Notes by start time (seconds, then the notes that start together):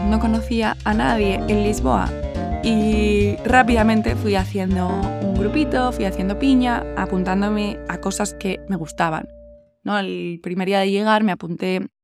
Already playing: F3 A3 D4 D#4 G4 F5
0.04 C2
0.21 C3 C5
0.34 closed hi-hat
0.62 C2, kick, ride
0.80 ride
0.91 G1 D#3 D#5, kick, hi-hat pedal
1.09 C#3 C#5, snare, ride
1.20 F1 F3 F5, kick
1.36 D#3 A3 D4 D#4 G4 D#5
1.48 A1 F3 F5, kick, hi-hat pedal, ride
1.65 B3 D4 F4 G4, ride
1.77 B1, kick, ride
2.05 D2 D3 D5, kick, hi-hat pedal, ride
2.22 C#3 C#5, kick, ride
2.34 F2 F3 A3 D4 D#4 G4 F5, kick, snare, ride
2.51 D#3 D#5, kick
2.63 D#2 F3 F5, kick, hi-hat pedal, ride
2.80 snare, ride
2.91 C2 A#3 D4 D#4 F4, kick, ride
3.20 G2 D#3 D#5, kick, hi-hat pedal, ride
3.37 C#3 C#5, muted upright bass stroke, ride
3.49 F2 F3 F5, kick, ride
3.59 D#2
3.66 C2 D#3 A3 D4 D#4 G4 D#5
3.78 A2 F3 F5, kick, hi-hat pedal, ride
3.97 ride
4.07 G2 B3 D4 F4 G#4, kick, ride
4.19 snare
4.29 snare
4.38 G#2, kick, hi-hat pedal, ride
4.70 F2 F3 F5, kick, ride
4.88 G3 A3 D4 D#4 G4 G5
5.02 A2 D3 D5, kick, hi-hat pedal, ride
5.22 A#2, ride
5.29 A#3
5.33 A#1 D3 C4 D5, kick, crash
5.41 D4
5.48 G#4